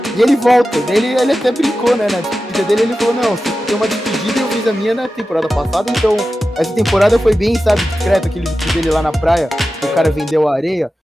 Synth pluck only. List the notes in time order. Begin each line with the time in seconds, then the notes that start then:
0.27 F5
0.65 F5
0.88 D#5
1.18 D#5
1.87 C#5
2.24 C#5
2.55 D#5
2.92 F5
3.23 D#5
3.91 D#5
4.29 C#5
4.51 A#4
5.50 D#5
5.88 D#5
6.19 F5
6.56 F#5
6.87 F5
7.55 F5
7.92 F5
8.15 D#5
8.46 D#5
9.14 F5
9.51 F5
9.82 F5
10.20 G#5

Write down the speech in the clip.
E ele volta. Daí ele, ele até brincou, né? Na despedida dele, ele falou: Não, você só tem uma despedida e eu fiz a minha na temporada passada, então essa temporada foi bem, sabe, discreto. Aquele vídeo dele lá na praia, que o cara vendeu a areia.